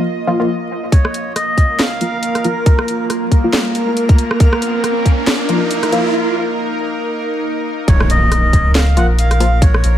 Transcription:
Already playing: synth drone A#3 F4 D#5
0.27 synth stab F3 A#3 F4
0.40 synth stab F3 A#3 F4
0.92 sub bass A#1, synth drone A#3 F4 A#4, synth texture A#4, melodica C#5, kick, closed hi-hat, riser
1.05 cross-stick
1.14 closed hi-hat
1.36 melodica D#5, cross-stick, closed hi-hat
1.57 sub bass C#2, kick, closed hi-hat
1.79 melodica F5, snare, closed hi-hat
2.01 sub bass A#1, synth stab F3 A#3 F4, closed hi-hat
2.23 closed hi-hat
2.35 cross-stick, closed hi-hat
2.44 synth stab F3 A#3 F4, melodica A#4, closed hi-hat
2.66 kick, closed hi-hat
2.79 cross-stick
2.88 sub bass A#1, closed hi-hat
3.10 cross-stick, closed hi-hat
3.31 sub bass C#2, kick, closed hi-hat
3.44 synth stab F3 A#3 F4
3.53 snare, closed hi-hat
3.75 closed hi-hat
3.97 closed hi-hat
4.09 kick, closed hi-hat
4.19 closed hi-hat
4.31 cross-stick
4.40 synth drone D#4, kick, closed hi-hat
4.53 cross-stick
4.62 sub bass A#1, closed hi-hat
4.84 cross-stick, closed hi-hat
5.06 sub bass C#2, kick, closed hi-hat
5.27 snare, closed hi-hat
5.49 synth stab F3 A#3 F4, closed hi-hat
5.71 closed hi-hat
5.83 cross-stick, closed hi-hat
5.92 synth stab F3 A#3 F4, closed hi-hat
7.88 sub bass A#1, synth drone A#2 F4 A#4, melodica C#5, kick, closed hi-hat, impact
8.00 cross-stick
8.10 melodica D#5, closed hi-hat
8.32 cross-stick, closed hi-hat
8.53 sub bass C#2, kick, closed hi-hat
8.75 melodica F5, snare, closed hi-hat
8.97 sub bass A#1, synth stab F3 A#3 F4, melodica F#5, closed hi-hat
9.19 melodica F5, closed hi-hat
9.31 cross-stick, closed hi-hat
9.40 synth stab F3 A#3 F4, open hi-hat
9.62 melodica C#5, kick, closed hi-hat
9.74 cross-stick
9.84 sub bass A#1, closed hi-hat

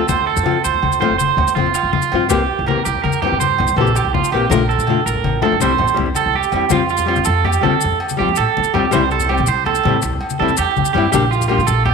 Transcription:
0.08 upright bass D2, clean electric guitar C5, high conga, low conga, low agogo, maracas
0.27 clean electric guitar A4
0.36 upright bass F2, low conga, maracas
0.43 nylon-string guitar F3 C4 F4, high conga, low conga, low agogo
0.64 upright bass D2, clean electric guitar C5, low conga, maracas
0.74 low conga
0.82 upright bass D2, high conga, low conga, low agogo
0.92 maracas
1.00 nylon-string guitar F3 A3 C4 F4, clean electric guitar C5, low conga, low agogo
1.10 upright bass F1
1.18 clean electric guitar C5, high conga, maracas
1.30 low conga
1.37 upright bass D2, low conga, low agogo
1.48 maracas
1.55 upright bass F1, nylon-string guitar F3 C4, clean electric guitar F4, muted nylon-string guitar stroke, high conga, low conga
1.60 nylon-string guitar F4
1.67 low conga
1.75 clean electric guitar F4, low agogo, maracas
1.83 upright bass F1, low conga
1.93 clean electric guitar F4, high conga, low conga
2.02 maracas
2.12 upright bass G2, nylon-string guitar F3 C4 F4, muted nylon-string guitar stroke, low agogo
2.29 upright bass C2, nylon-string guitar E3 A#3 C4 G4, clean electric guitar G4, high conga, low conga, low agogo, maracas
2.59 upright bass C2, low conga
2.66 nylon-string guitar E3 A#3 C4 G4, clean electric guitar A#4, high conga, low conga, low agogo
2.85 upright bass C2, clean electric guitar G4, low conga, maracas
2.95 low conga
3.04 upright bass E2, clean electric guitar A#4, high conga, low conga, low agogo
3.12 maracas
3.22 nylon-string guitar E3 C4, clean electric guitar G4, muted nylon-string guitar stroke, low conga, low agogo
3.27 nylon-string guitar G4
3.32 upright bass G2
3.40 clean electric guitar C5, high conga, maracas
3.51 low conga
3.58 upright bass C2, low conga, low agogo
3.67 maracas
3.76 upright bass A#1, nylon-string guitar E3 A#3 C4, clean electric guitar A4, high conga, low conga
3.81 nylon-string guitar G4
3.87 low conga, maracas
3.95 clean electric guitar G4, low agogo, maracas
4.05 upright bass C2, low conga
4.14 clean electric guitar F4, high conga, low conga
4.24 maracas
4.32 upright bass A#1, nylon-string guitar E3 A#3 C4 G4, clean electric guitar G4, low agogo
4.50 upright bass A#1, nylon-string guitar F3 A3 D4 F4, clean electric guitar A#4, high conga, low conga, low agogo, maracas
4.69 clean electric guitar A4, low conga, maracas
4.78 upright bass A#2, maracas
4.87 nylon-string guitar A3 D4 F4, high conga, low agogo
5.06 upright bass A1, clean electric guitar A#4, low conga, maracas
5.16 low conga
5.24 upright bass A1, high conga, low agogo
5.34 low conga
5.42 nylon-string guitar F3 A3 D4 F4, clean electric guitar A4, low conga, low agogo
5.52 upright bass G2, low conga
5.60 upright bass C2, nylon-string guitar G3 C4 E4, clean electric guitar C5, high conga, maracas
5.78 upright bass A1, low conga, low agogo
5.88 low conga, maracas
5.94 upright bass C2, nylon-string guitar G3 C4 E4, high conga
6.06 low conga
6.15 clean electric guitar A4, high conga, low agogo, maracas
6.26 upright bass C2
6.34 clean electric guitar G4, low conga
6.43 maracas
6.52 upright bass E2, nylon-string guitar G3 C4 E4, low conga, low agogo, maracas
6.69 upright bass F2, nylon-string guitar G3 C4 F4, clean electric guitar F4, high conga, low agogo, maracas
6.89 clean electric guitar F4, low conga, maracas
6.97 low conga, maracas
7.06 nylon-string guitar G3 C4, clean electric guitar F4, low agogo
7.10 nylon-string guitar F4
7.16 upright bass F3, high conga, maracas
7.25 upright bass F2, clean electric guitar A4, maracas
7.45 clean electric guitar G4, low conga, low agogo
7.53 maracas
7.61 upright bass D3, nylon-string guitar G3 C4 F4, clean electric guitar A4, high conga, low conga, low agogo
7.81 upright bass F2, maracas
7.92 low conga
8.00 low agogo
8.09 high conga, maracas
8.17 upright bass F3, nylon-string guitar G3 C4 F4, clean electric guitar G4
8.29 low conga
8.36 upright bass A2, clean electric guitar A4, low conga, low agogo, maracas
8.57 upright bass F2, high conga
8.64 maracas
8.74 upright bass C2, nylon-string guitar G3 C4 F4, clean electric guitar G4, low conga, low agogo
8.91 upright bass C2, nylon-string guitar G3 C4 E4, clean electric guitar C5, high conga, low agogo, maracas
9.11 clean electric guitar A4, maracas
9.20 low conga, maracas
9.29 nylon-string guitar G3 C4, clean electric guitar G4, low agogo
9.37 upright bass C3, high conga, maracas
9.47 upright bass C2, clean electric guitar C5, maracas
9.66 clean electric guitar A4, low conga, low agogo
9.75 maracas
9.84 upright bass A2, nylon-string guitar G3 C4, high conga, low conga, low agogo
9.89 nylon-string guitar E4
10.02 upright bass C2, muted clean electric guitar stroke, maracas
10.13 low conga
10.21 low agogo
10.30 high conga, maracas
10.39 upright bass C3, nylon-string guitar G3 C4 E4, clean electric guitar A4
10.48 low conga, maracas
10.57 upright bass E2, clean electric guitar G4, low conga, low agogo, maracas
10.76 upright bass C2, high conga, maracas
10.85 maracas
10.93 upright bass G2, nylon-string guitar G3 C4, clean electric guitar G4, low conga, low agogo
10.97 nylon-string guitar E4
11.12 upright bass A#1, nylon-string guitar G3 A#3 D4 G4, clean electric guitar G4, high conga, low agogo, maracas
11.31 clean electric guitar F4, low conga, maracas
11.41 low conga, maracas
11.48 nylon-string guitar G3 A#3 D4 G4, clean electric guitar F4, low agogo
11.58 upright bass A#2, high conga, maracas
11.67 upright bass A#1, clean electric guitar A4, maracas
11.86 clean electric guitar G4, low conga, low agogo

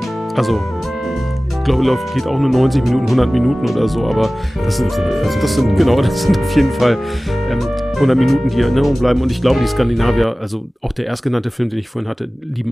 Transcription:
Already playing: upright bass A2
0.02 tenor saxophone E3, snare, ride
0.06 trumpet A4
0.36 tenor saxophone A3, trumpet C5, open hi-hat
0.49 upright bass E2, tenor saxophone G3, trumpet B4, open hi-hat
0.70 tenor saxophone F3, trumpet A4
0.82 upright bass D#2, tenor saxophone A3, trumpet C5, closed hi-hat
1.03 grand piano F3 B3 E4 A4 C5, open hi-hat
1.16 upright bass C2, open hi-hat
1.50 tenor saxophone E3, trumpet G4, cross-stick, closed hi-hat
1.71 upright bass D2, tenor saxophone F3, trumpet A4, kick, open hi-hat
1.83 upright bass E2, tenor saxophone G3, trumpet B4, open hi-hat
2.06 snare
2.17 tenor saxophone E3, trumpet A4, closed hi-hat
2.38 muted upright bass stroke
2.51 upright bass C2, tenor saxophone E3, grand piano G3 C4 F4 B4 D5, trumpet G4, open hi-hat
2.73 tenor saxophone F3, trumpet A4
2.84 upright bass A2, tenor saxophone E3, cross-stick, closed hi-hat
2.88 trumpet G4
3.06 tenor saxophone D3, trumpet F#4, snare, ride
3.19 upright bass D2, grand piano F#3 B3 E4 A4 D5
3.66 snare
3.78 high tom
3.87 upright bass A1, high tom
4.00 high tom
4.08 tenor saxophone F#3, trumpet A4, mid tom
4.22 snare
4.43 upright bass D2, kick, crash
4.55 upright bass G1, tenor saxophone G3, trumpet A#4
4.89 tenor saxophone A#3, trumpet D5, closed hi-hat
5.11 open hi-hat
5.23 upright bass D2, tenor saxophone G3, trumpet C5, open hi-hat
5.43 grand piano D3 G#3 G4 C5 D#5
5.57 tenor saxophone G3, trumpet A#4, cross-stick, closed hi-hat
5.77 tenor saxophone G3, grand piano A#3 D#4 G#4 D5 F5, trumpet A#4, snare, open hi-hat
5.88 upright bass A#1, grand piano D3 G3 G4 C5 D#5, open hi-hat
6.24 upright bass F#1, closed hi-hat
6.46 open hi-hat
6.58 upright bass D2, open hi-hat
6.80 tenor saxophone F3, trumpet G#4, snare, ride
7.14 kick, open hi-hat
7.26 upright bass G1, tenor saxophone G3, trumpet A#4, open hi-hat
7.60 tenor saxophone A#3, trumpet D5, closed hi-hat
7.94 upright bass A#1, tenor saxophone G3, trumpet C5, open hi-hat
8.16 tenor saxophone G3, trumpet A#4
8.28 cross-stick, closed hi-hat
8.49 tenor saxophone G3, open hi-hat
8.53 trumpet A#4
8.60 upright bass G1, grand piano F3 A#3 D#4 G4 C5, open hi-hat
8.83 snare
8.95 closed hi-hat
9.16 upright bass D2, open hi-hat
9.29 upright bass A#1, open hi-hat
9.50 tenor saxophone D#3, kick, crash
9.55 trumpet G#4
9.62 upright bass G#1
9.96 upright bass G1, tenor saxophone G3, trumpet A#4, open hi-hat

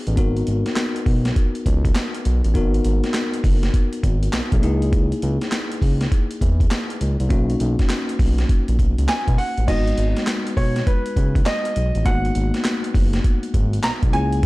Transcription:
Already playing: tine electric piano B3 D#4 F#4 G#4
0.07 analog synth bass A1, closed hi-hat
0.16 analog synth bass G#1, tine electric piano B3 D#4 F#4 A#4, kick, closed hi-hat
0.37 closed hi-hat
0.47 analog synth bass G#1, closed hi-hat
0.66 snare, closed hi-hat
0.76 snare, clap, closed hi-hat
0.96 closed hi-hat
1.06 analog synth bass B1, kick, open hi-hat
1.25 snare, closed hi-hat
1.36 kick, closed hi-hat
1.55 closed hi-hat
1.66 analog synth bass C#2, kick, closed hi-hat
1.85 kick, closed hi-hat
1.95 snare, clap, closed hi-hat
2.14 closed hi-hat
2.25 analog synth bass B1, closed hi-hat
2.44 analog synth bass A1, closed hi-hat
2.54 analog synth bass G#1, tine electric piano B3 D#4 F#4 A#4, kick, closed hi-hat
2.74 closed hi-hat
2.85 analog synth bass G#1, closed hi-hat
3.04 snare, closed hi-hat
3.14 snare, clap, closed hi-hat
3.34 closed hi-hat
3.44 analog synth bass F#1, kick, open hi-hat
3.63 snare, closed hi-hat
3.74 kick, closed hi-hat
3.93 closed hi-hat
4.03 analog synth bass G#1, kick, closed hi-hat
4.23 closed hi-hat
4.33 analog synth bass B1, snare, clap, closed hi-hat
4.52 analog synth bass B1, kick, closed hi-hat
4.62 analog synth bass C#2, tine electric piano A#3 D#4 E4 G#4, closed hi-hat
4.82 closed hi-hat
4.93 kick, closed hi-hat
5.12 closed hi-hat
5.22 analog synth bass C#2, closed hi-hat
5.41 snare, closed hi-hat
5.52 snare, clap, closed hi-hat
5.72 closed hi-hat
5.82 analog synth bass C#2, kick, open hi-hat
6.01 snare, closed hi-hat
6.12 kick, closed hi-hat
6.31 closed hi-hat
6.41 analog synth bass E2, kick, closed hi-hat
6.60 kick, closed hi-hat
6.71 snare, clap, closed hi-hat
6.90 closed hi-hat
7.01 analog synth bass C#2, closed hi-hat
7.20 analog synth bass C2, closed hi-hat
7.29 analog synth bass B1, tine electric piano A#3 C#4 D#4 F#4, kick, closed hi-hat
7.50 closed hi-hat
7.60 analog synth bass B1, closed hi-hat
7.79 kick, snare, closed hi-hat
7.89 snare, clap, closed hi-hat
8.09 closed hi-hat
8.19 analog synth bass B1, kick, open hi-hat
8.38 snare, closed hi-hat
8.49 kick, closed hi-hat
8.68 analog synth bass A#1, closed hi-hat
8.79 analog synth bass B1, kick, closed hi-hat
8.98 analog synth bass C#2, closed hi-hat
9.08 grand piano G#5, snare, clap, closed hi-hat
9.28 analog synth bass B2, kick, closed hi-hat
9.38 grand piano F#5, open hi-hat
9.57 analog synth bass A1, closed hi-hat
9.67 analog synth bass G#1, tine electric piano G#3 B3 D#4 F#4, grand piano D#5, kick, closed hi-hat, crash
9.87 closed hi-hat
9.98 analog synth bass G#1, closed hi-hat
10.17 snare, closed hi-hat
10.27 snare, clap, closed hi-hat
10.47 closed hi-hat
10.57 analog synth bass B1, grand piano C#5, kick, open hi-hat
10.76 snare, closed hi-hat
10.87 grand piano B4, kick, closed hi-hat
11.06 closed hi-hat
11.16 analog synth bass C#2, kick, closed hi-hat
11.35 kick, closed hi-hat
11.46 grand piano D#5, snare, clap, closed hi-hat
11.65 closed hi-hat
11.76 analog synth bass B1, closed hi-hat
11.95 analog synth bass A1, closed hi-hat
12.04 analog synth bass G#1, tine electric piano A#3 B3 D#4 F#4, grand piano F#5, kick, closed hi-hat
12.25 closed hi-hat
12.35 analog synth bass G#1, closed hi-hat
12.54 snare, closed hi-hat
12.64 snare, clap, closed hi-hat
12.84 closed hi-hat
12.94 analog synth bass F#1, kick, open hi-hat
13.13 snare, closed hi-hat
13.24 kick, closed hi-hat
13.43 closed hi-hat
13.54 analog synth bass G#1, kick, closed hi-hat
13.73 closed hi-hat
13.83 analog synth bass B1, grand piano A#5, snare, clap, closed hi-hat
14.03 analog synth bass B1, kick, closed hi-hat
14.12 analog synth bass C#2, tine electric piano A#3 C#4 E4 G#4, grand piano G#5, closed hi-hat
14.33 closed hi-hat

